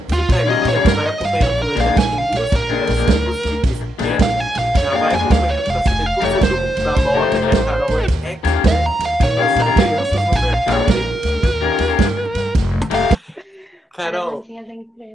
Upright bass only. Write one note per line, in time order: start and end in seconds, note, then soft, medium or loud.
0.08 0.22 D#2 medium
0.29 0.53 A#2 medium
0.65 0.78 A#2 medium
0.85 1.09 G2 medium
1.20 1.34 G2 medium
1.40 1.64 A#1 loud
1.76 1.90 A#1 medium
1.97 2.20 A#1 medium
2.31 2.45 A#1 medium
2.52 2.76 A#1 medium
2.88 3.02 A#1 medium
3.08 3.32 D2 medium
3.44 3.58 D2 medium
3.64 3.87 A#1 medium
4.00 4.13 A#1 medium
4.19 4.43 A#1 medium
4.56 4.69 A#1 medium
4.75 4.99 F2 medium
5.12 5.25 F2 medium
5.30 5.54 D2 medium
5.67 5.80 E1 medium
5.86 6.10 F1 medium
6.22 6.36 F1 medium
6.41 6.65 F1 medium
6.77 6.91 F1 medium
6.97 7.21 F1 medium
7.32 7.46 F1 medium
7.52 7.76 A1 medium
7.88 8.02 A1 medium
8.09 8.33 D#2 loud
8.44 8.58 D#2 medium
8.64 8.88 D#2 loud
8.99 9.13 D#2 medium
9.20 9.44 A#2 medium
9.55 9.69 A#2 medium
9.76 10.00 G2 medium
10.11 10.25 G2 medium
10.32 10.56 A#1 loud
10.67 10.81 A#1 medium
10.87 11.12 A#1 loud
11.23 11.37 D2 medium
11.43 11.67 D#2 medium
11.79 11.93 D#2 medium
11.99 12.23 G2 medium
12.35 12.49 G2 medium
12.55 12.79 F1 loud
12.90 13.04 F1 medium
13.11 13.16 F1 loud